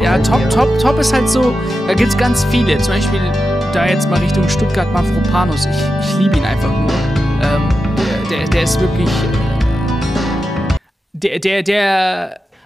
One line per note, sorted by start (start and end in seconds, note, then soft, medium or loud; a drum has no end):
0.00 0.18 A1 medium
0.00 1.97 A2 medium
0.00 1.93 E3 medium
0.00 10.66 G3 medium
0.00 8.47 A3 medium
0.00 0.87 C#4 medium
0.00 1.93 C#4 medium
0.00 6.29 G4 medium
0.00 0.33 A4 medium
0.06 0.60 G4 medium
0.20 0.59 A1 medium
0.33 1.98 A4 medium
0.61 1.66 A1 medium
0.61 1.15 G4 medium
0.88 1.42 C#4 soft
1.15 1.70 G4 medium
1.43 2.03 C#4 medium
1.70 2.24 G4 medium
1.97 2.36 G1 loud
1.97 6.29 D3 medium
1.97 4.15 G3 medium
1.97 6.29 B3 medium
1.97 2.51 B4 medium
2.24 2.79 G4 soft
2.38 2.77 G1 medium
2.52 4.15 B4 medium
2.79 3.84 G1 medium
2.79 3.33 G4 medium
3.06 3.60 D4 medium
3.34 3.88 G4 soft
3.61 5.23 D4 medium
3.88 4.42 G4 soft
4.15 4.54 G1 medium
4.15 6.37 G3 medium
4.15 4.68 B4 medium
4.43 4.97 G4 soft
4.56 4.95 G1 medium
4.70 6.39 B4 medium
4.97 6.02 G1 medium
4.97 5.51 G4 soft
5.24 5.78 D4 medium
5.52 6.06 G4 soft
5.79 6.39 D4 medium
6.07 6.34 G4 medium
6.33 6.73 A1 medium
6.33 8.51 A2 medium
6.33 10.66 C#3 medium
6.33 10.77 E3 medium
6.33 10.77 E4 medium
6.33 6.87 G4 medium
6.33 kick medium
6.33 floor tom loud
6.61 7.15 C#4 soft
6.75 7.14 A1 medium
6.88 8.51 G4 medium
6.88 snare medium
7.16 8.21 A1 medium
7.16 7.69 C#4 medium
7.16 floor tom medium
7.43 7.96 G3 medium
7.43 floor tom medium
7.70 8.23 C#4 soft
7.70 kick medium
7.84 floor tom medium
7.97 9.59 G3 medium
7.97 snare medium
8.25 8.78 C#4 soft
8.38 floor tom medium
8.52 8.91 A1 loud
8.52 10.70 A2 medium
8.52 10.77 B3 medium
8.52 9.05 G4 medium
8.52 kick loud
8.52 floor tom loud
8.79 9.32 C#4 soft
8.93 9.32 A1 medium
9.06 10.70 G4 medium
9.06 snare medium
9.33 10.38 A1 loud
9.33 9.88 C#4 medium
9.33 floor tom medium
9.61 10.14 G3 medium
9.61 kick medium
9.61 floor tom medium
9.88 10.01 B3 soft
10.01 10.41 C#4 medium
10.01 floor tom medium
10.15 10.75 G3 medium
10.15 snare medium
10.43 10.75 C#4 medium
10.56 floor tom medium
10.70 10.77 E1 medium
10.70 10.77 D3 medium
10.70 10.77 E3 medium
10.70 10.77 G#3 medium
10.70 10.77 G#4 medium
10.70 kick medium
10.70 floor tom loud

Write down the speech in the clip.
Ja, Top, Top, Top ist halt so. Da gibt es ganz viele. Zum Beispiel da jetzt mal Richtung Stuttgart Mavropanos. Ich, ich liebe ihn einfach nur. Ähm, der, der, der ist wirklich. Äh, der, der, der